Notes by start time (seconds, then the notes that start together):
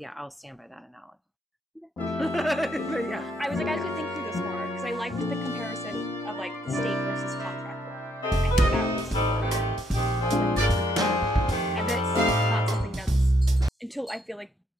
1.96 F2 F3 A3 G4 A4 E5
2.00 E4 G4
2.75 G3 C4 F4 G4 A4 D5
2.97 E6
3.07 D6
3.17 C6
3.27 A5
3.37 G5
3.46 F5
3.50 F#2 F#3
3.56 A#3 F4 A#4 C#5
3.61 G#4
4.34 F#3 C#4 F4
5.10 A#2 F3 F4
5.14 C4 D4 D5
5.21 A4
5.92 A#3 D4 F4 A#4
6.13 F5
6.23 A5
6.33 A#5
6.43 C6
6.54 D6
6.63 C3 F5
6.70 G3 D4 E4 A#4 C5 D5
6.76 E4 A#4
7.39 C5 D5 E5
7.73 A5
7.92 G5
8.12 E5
8.22 C4 G4 A4 D#5
8.32 F1, kick, open hi-hat
8.51 B4
8.58 F4 G4 A4 D#5, kick, ride
8.62 A3 D#4 G4 C5
8.71 E1 A3 C4 D#4 G4
8.98 open hi-hat
9.11 A1 G3 C4 D#4, kick, open hi-hat
9.15 A4
9.41 D#3 A3 C4 G4
9.51 cross-stick, closed hi-hat
9.78 muted upright bass stroke, open hi-hat
9.90 A#1 G4, kick, open hi-hat
9.95 D#3 G#3 C4
10.20 F3 C4 D4 G#4
10.30 G#3 C4 D4 F4, closed hi-hat
10.56 G#1 G#4 A#4 C5 D5, open hi-hat
10.60 G#3 D4 F4 A#4
10.69 F2, kick, open hi-hat
10.96 C4, snare, ride
11.00 F3 D4 G#4
11.22 G#2
11.36 E2, kick
11.48 F2 D#3 A3 C4 G4, kick, open hi-hat
11.76 G3 C4 D#4 A4
11.88 closed hi-hat
12.15 A3 C4 D#4 G4 A4 D#5 F5, open hi-hat
12.28 A2, kick, open hi-hat
12.68 cross-stick, closed hi-hat
12.80 F2
12.94 B1, open hi-hat
13.07 C2, kick, open hi-hat
13.47 closed hi-hat
13.60 snare